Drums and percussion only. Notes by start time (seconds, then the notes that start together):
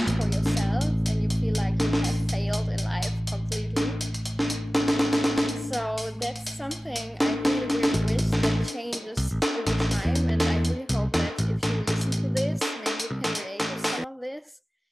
0.08 closed hi-hat
0.21 closed hi-hat
0.32 closed hi-hat
0.46 snare
0.57 closed hi-hat
0.81 closed hi-hat
1.06 closed hi-hat
1.30 closed hi-hat
1.55 closed hi-hat
1.80 snare, closed hi-hat
1.93 snare
2.04 open hi-hat
2.29 closed hi-hat
2.53 closed hi-hat
2.78 closed hi-hat
3.03 closed hi-hat
3.27 closed hi-hat
3.52 closed hi-hat
3.76 snare, closed hi-hat
4.01 closed hi-hat
4.14 closed hi-hat
4.25 closed hi-hat
4.39 snare
4.50 closed hi-hat
4.75 snare, closed hi-hat
4.88 snare, closed hi-hat
4.99 snare, closed hi-hat
5.13 snare, closed hi-hat
5.24 snare, closed hi-hat
5.38 snare, closed hi-hat
5.49 closed hi-hat
5.73 closed hi-hat
5.98 open hi-hat
6.22 closed hi-hat
6.36 closed hi-hat
6.47 closed hi-hat
6.71 closed hi-hat
6.96 closed hi-hat
7.20 snare, closed hi-hat
7.45 snare, closed hi-hat
7.70 snare, closed hi-hat
7.83 snare, closed hi-hat
7.94 kick, closed hi-hat
8.08 closed hi-hat
8.19 kick, closed hi-hat
8.33 snare
8.43 snare, closed hi-hat
8.68 closed hi-hat
8.93 kick, closed hi-hat
9.17 closed hi-hat
9.42 snare, closed hi-hat
9.67 snare, closed hi-hat
9.80 snare
9.91 kick, open hi-hat
10.15 kick, closed hi-hat
10.29 kick
10.40 snare, closed hi-hat
10.65 closed hi-hat
10.89 closed hi-hat
11.14 snare, closed hi-hat
11.38 closed hi-hat
11.63 snare, closed hi-hat
11.87 snare, closed hi-hat
12.01 closed hi-hat
12.12 closed hi-hat
12.37 closed hi-hat
12.61 snare, closed hi-hat
12.86 snare, closed hi-hat
13.00 closed hi-hat
13.24 snare, closed hi-hat
13.35 closed hi-hat
13.60 snare, closed hi-hat
13.84 snare, open hi-hat